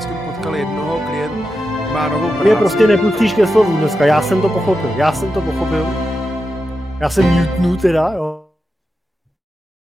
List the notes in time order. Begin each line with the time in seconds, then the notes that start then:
Already playing: F3 B3 F4 F5 B5 D6
0.02 B1 F5
0.16 B1 D5
0.27 B1 F5
0.37 G1 G3 D4 G4 G5 B5
0.51 G1 E5
0.75 G1 E5
0.84 G1 B3 G4 B4 B5
0.96 G1 E5
1.08 G1 B4
1.20 G1 E5
1.31 A1 A3 C4 A4 A5 C6
1.42 A1 E5
1.54 A1 C4 C5 C6
1.65 A1 E5
1.76 A1 E4 A4
1.86 A1 E5
2.00 A1 C5
2.10 A1 E5
2.22 F1 D4 F4 A4 D5 A5 D6
2.34 F1 F5
2.57 F1 F5
2.69 F1 F4 A4 F5 F6
2.81 F1 F5
2.91 F1 D5
3.04 F1 F5
3.15 G1 F3 D4 F4 F5 G5 B5
3.41 G3 G4 G5
3.63 B1 B3
4.11 A1 B3 C4 B4 E5 B5 C6
4.36 A3 A4 A5
4.60 G1 E3 D4 E4 E5 F5 G5 B5
5.00 D3 D4 D5
5.11 C2 C3 C4 E4 C5 E5 G5 C6
7.19 C2 C4 C5 E5 G5